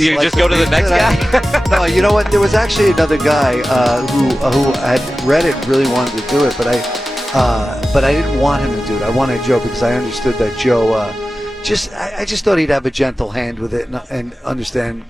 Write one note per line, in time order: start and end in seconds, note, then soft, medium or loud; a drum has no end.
0.33 2.08 C#3 medium
0.33 2.08 F3 medium
0.33 2.08 A#3 medium
0.33 2.08 F4 medium
0.33 0.37 F4 medium
0.33 0.41 C#5 medium
0.33 0.41 F5 medium
0.33 0.91 A#5 medium
0.33 kick loud
0.33 snare soft
0.33 closed hi-hat medium
0.33 riser medium
0.44 0.48 C#4 medium
0.44 0.53 A#4 medium
0.44 closed hi-hat medium
0.55 0.64 A#1 loud
0.55 0.64 A#3 medium
0.55 0.64 A#4 medium
0.55 open hi-hat loud
0.66 0.84 A#1 loud
0.66 0.75 F3 medium
0.66 0.75 C#5 medium
0.66 0.75 F5 medium
0.66 snare soft
0.66 closed hi-hat medium
0.77 0.81 F4 medium
0.77 0.86 A#4 medium
0.77 kick loud
0.77 closed hi-hat medium
0.88 0.92 C#4 medium
0.88 0.97 A#4 medium
0.88 closed hi-hat medium
0.99 1.17 A#1 loud
0.99 1.08 C#5 medium
0.99 1.08 F5 medium
0.99 1.57 F5 medium
0.99 snare soft
0.99 open hi-hat medium
1.10 1.16 A#3 loud
1.10 1.19 A#4 medium
1.10 closed hi-hat medium
1.21 1.31 F3 medium
1.21 1.30 A#4 medium
1.21 kick loud
1.21 snare soft
1.21 closed hi-hat medium
1.32 1.41 A#4 medium
1.32 closed hi-hat medium
1.43 1.62 A#1 medium
1.43 1.52 C#5 medium
1.43 1.52 F5 medium
1.43 kick medium
1.43 open hi-hat loud
1.54 1.63 A#4 medium
1.54 closed hi-hat medium
1.65 1.74 A#4 medium
1.65 2.23 A#5 medium
1.65 kick loud
1.65 closed hi-hat medium
1.76 1.85 A#4 medium
1.76 1.85 D#5 medium
1.76 closed hi-hat medium
1.88 2.06 A#1 medium
1.88 1.97 F4 medium
1.88 1.96 A#4 medium
1.88 snare medium
1.88 open hi-hat medium
1.99 2.05 C#4 loud
1.99 2.07 A#4 medium
1.99 closed hi-hat medium
2.10 3.84 B2 medium
2.10 3.84 G#3 medium
2.10 3.84 A#3 medium
2.10 7.35 D#4 medium
2.10 2.18 B4 medium
2.10 2.18 D#5 loud
2.10 kick loud
2.10 snare medium
2.10 closed hi-hat medium
2.21 2.29 G#4 medium
2.21 closed hi-hat medium
2.32 2.41 G#1 loud
2.32 2.38 A#3 medium
2.32 2.40 G#4 medium
2.32 2.74 B5 medium
2.32 open hi-hat loud
2.43 2.61 G#1 loud
2.43 2.46 G#3 medium
2.43 2.51 B4 medium
2.43 2.51 D#5 loud
2.43 closed hi-hat medium
2.54 2.63 D#4 medium
2.54 2.62 G#4 medium
2.54 kick loud
2.54 closed hi-hat medium
2.65 2.73 G#4 medium
2.65 closed hi-hat medium
2.76 2.94 G#1 loud
2.76 2.85 B3 medium
2.76 2.84 G#4 medium
2.76 2.84 F5 medium
2.76 3.18 C#6 medium
2.76 snare medium
2.76 open hi-hat medium
2.87 2.90 A#3 medium
2.87 2.95 G#4 medium
2.87 closed hi-hat medium
2.98 3.02 G#3 medium
2.98 3.06 G#4 medium
2.98 kick loud
2.98 snare medium
2.98 closed hi-hat medium
3.09 3.18 D#4 medium
3.09 3.17 G#4 medium
3.09 closed hi-hat medium
3.20 3.38 G#1 loud
3.20 3.26 B3 medium
3.20 3.28 G#4 medium
3.20 3.28 F5 loud
3.20 3.77 D#6 medium
3.20 open hi-hat loud
3.31 3.35 A#3 medium
3.31 3.39 G#4 medium
3.31 snare medium
3.31 closed hi-hat medium
3.42 3.48 G#3 medium
3.42 3.50 G#4 medium
3.42 kick loud
3.42 closed hi-hat medium
3.53 3.62 D#4 loud
3.53 3.61 A#4 medium
3.53 3.61 C#5 medium
3.53 closed hi-hat medium
3.64 3.82 G#1 medium
3.64 3.73 B3 medium
3.64 3.72 G#4 medium
3.64 snare medium
3.64 open hi-hat medium
3.75 3.79 A#3 medium
3.75 3.83 G#4 medium
3.75 closed hi-hat medium
3.86 7.36 G#2 medium
3.86 5.61 D#3 medium
3.86 5.61 C#4 medium
3.86 3.90 G#4 medium
3.86 3.94 A#4 medium
3.86 3.94 C#5 loud
3.86 4.43 G#5 loud
3.86 kick loud
3.86 snare medium
3.86 closed hi-hat medium
3.97 4.06 C#4 medium
3.97 4.01 D#4 medium
3.97 closed hi-hat medium
4.08 4.17 C#2 loud
4.08 4.17 C#4 medium
4.08 snare medium
4.08 open hi-hat loud
4.19 4.37 C#2 loud
4.19 4.28 G#3 medium
4.19 4.28 A#4 medium
4.19 4.28 C#5 medium
4.19 closed hi-hat medium
4.30 4.39 C#4 medium
4.30 4.34 G#4 medium
4.30 kick loud
4.30 snare medium
4.30 closed hi-hat medium
4.41 4.50 C#4 medium
4.41 4.45 D#4 medium
4.41 closed hi-hat medium
4.52 4.70 C#2 loud
4.52 4.61 B4 medium
4.52 4.61 D#5 medium
4.52 5.10 F5 medium
4.52 snare medium
4.52 open hi-hat loud
4.63 4.69 C#4 loud
4.63 4.72 C#4 medium
4.63 closed hi-hat medium
4.74 4.84 G#3 medium
4.74 4.83 C#4 medium
4.74 kick loud
4.74 snare medium
4.74 closed hi-hat medium
4.85 4.94 C#4 medium
4.85 closed hi-hat medium
4.96 5.15 C#2 medium
4.96 5.05 B4 medium
4.96 5.05 D#5 loud
4.96 kick medium
4.96 snare medium
4.96 open hi-hat loud
5.07 5.16 C#4 medium
5.07 closed hi-hat medium
5.18 5.27 C#4 medium
5.18 5.76 G#5 medium
5.18 kick loud
5.18 snare medium
5.18 closed hi-hat medium
5.29 5.38 G#4 medium
5.29 5.38 B4 medium
5.29 closed hi-hat medium
5.40 5.59 C#2 medium
5.40 5.49 C#4 medium
5.40 5.50 G#4 medium
5.40 snare medium
5.40 open hi-hat loud
5.51 5.60 C#4 medium
5.51 5.58 D#4 loud
5.51 closed hi-hat medium
5.62 7.37 B2 medium
5.62 7.37 A#3 medium
5.62 5.71 B4 medium
5.62 5.71 D#5 loud
5.62 kick loud
5.62 snare loud
5.62 closed hi-hat medium
5.74 5.82 G#4 medium
5.74 snare medium
5.74 closed hi-hat medium
5.85 5.94 G#1 loud
5.85 5.91 A#3 medium
5.85 5.93 G#4 medium
5.85 6.27 A#5 medium
5.85 snare medium
5.85 open hi-hat loud
5.96 6.14 G#1 loud
5.96 5.99 G#3 medium
5.96 6.04 B4 medium
5.96 6.04 D#5 loud
5.96 snare medium
5.96 closed hi-hat medium
6.07 6.16 D#4 medium
6.07 6.15 G#4 medium
6.07 kick loud
6.07 snare loud
6.07 closed hi-hat medium
6.18 6.26 G#4 medium
6.18 snare medium
6.18 closed hi-hat medium
6.29 6.47 G#1 loud
6.29 6.38 B3 medium
6.29 6.37 A#4 medium
6.29 6.37 C#5 medium
6.29 6.71 F#5 medium
6.29 snare loud
6.29 open hi-hat loud
6.40 6.43 A#3 medium
6.40 6.48 G#4 medium
6.40 snare medium
6.40 closed hi-hat medium
6.51 6.54 G#3 medium
6.51 6.59 G#4 medium
6.51 kick loud
6.51 snare loud
6.51 closed hi-hat medium
6.62 6.71 D#4 medium
6.62 6.70 G#4 medium
6.62 snare medium
6.62 closed hi-hat medium
6.73 6.91 G#1 loud
6.73 6.79 B3 medium
6.73 6.81 F#4 medium
6.73 6.81 A#4 medium
6.73 7.30 D#5 medium
6.73 snare loud
6.73 open hi-hat loud
6.84 6.88 A#3 medium
6.84 6.92 G#4 medium
6.84 snare loud
6.84 closed hi-hat medium
6.95 7.01 G#3 medium
6.95 7.03 G#4 medium
6.95 kick loud
6.95 snare loud
6.95 closed hi-hat medium
7.06 7.14 B3 medium
7.06 7.15 D#4 loud
7.06 7.14 G#4 loud
7.06 snare medium
7.06 closed hi-hat medium
7.17 7.35 G#1 medium
7.17 7.26 B3 medium
7.17 7.25 G#4 medium
7.17 snare loud
7.17 open hi-hat loud
7.28 7.32 A#3 medium
7.28 7.36 G#4 medium
7.28 snare loud
7.28 closed hi-hat medium
7.39 7.51 G#1 loud
7.39 11.68 B2 medium
7.39 7.51 G#3 loud
7.39 11.68 G#3 medium
7.39 11.68 A#3 medium
7.39 11.68 D#4 medium
7.39 7.51 G#4 medium
7.39 7.51 D#5 medium
7.39 kick loud
7.39 snare medium
7.39 impact medium
7.83 8.67 G#1 loud
7.83 7.95 G#3 medium
7.83 11.68 G#4 loud
7.83 12.38 D#5 medium
7.83 kick loud
7.83 crash medium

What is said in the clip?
You just go to the next and I- guy? no, you know what? There was actually another guy uh, who uh, who had read it, and really wanted to do it, but I, uh, but I didn't want him to do it. I wanted Joe because I understood that Joe. Uh, just, I, I just thought he'd have a gentle hand with it and, and understand